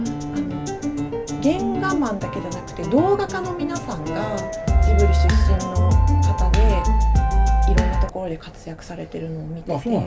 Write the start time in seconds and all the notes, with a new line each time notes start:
0.05 D3, cabasa
0.21 cabasa
0.35 D4, cabasa
0.50 D3
0.67 G4, cabasa
0.82 D4, cabasa
0.97 D3, cabasa
1.12 A#4
1.28 D3, cabasa
1.44 cabasa
1.59 A#3, cabasa
1.75 D3
1.90 D4, cabasa
2.06 cabasa
2.21 C3, cabasa
2.36 E3
2.51 C3, cabasa
2.68 cabasa
2.83 G3, cabasa
2.98 C3
3.13 C4
3.28 G3, cabasa
3.43 C3, cabasa
3.60 D4
3.74 C3, cabasa
3.91 cabasa
4.06 E3 E5, cabasa
4.21 C3
4.37 G3, cabasa
4.53 cabasa
4.67 D2 C3 F5, kick, open hi-hat, cabasa
4.83 F3, open hi-hat
4.99 C3, cabasa
5.14 open hi-hat, cabasa
5.28 A3 C6, finger snap, kick, open hi-hat, cabasa
5.45 C3, open hi-hat
5.60 C4, cabasa
5.75 F2 A3, open hi-hat, cabasa
5.90 C3 A5, kick, open hi-hat, cabasa
6.08 D4, open hi-hat
6.23 C3, cabasa
6.38 A1, cabasa
6.52 F3 A5, finger snap, kick, open hi-hat, cabasa
6.69 C3, open hi-hat
6.85 A1 A3, cabasa
7.00 open hi-hat, cabasa
7.14 C3 G5, kick, open hi-hat, cabasa
7.31 G3, open hi-hat
7.47 C3, cabasa
7.62 open hi-hat, cabasa
7.76 A3 A5, finger snap, kick, open hi-hat, cabasa
7.93 C3, open hi-hat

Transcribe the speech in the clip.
あの原画マンだけじゃなくて動画家の皆さんがジブリ出身の方でいろんなところで活躍されてるのを見てて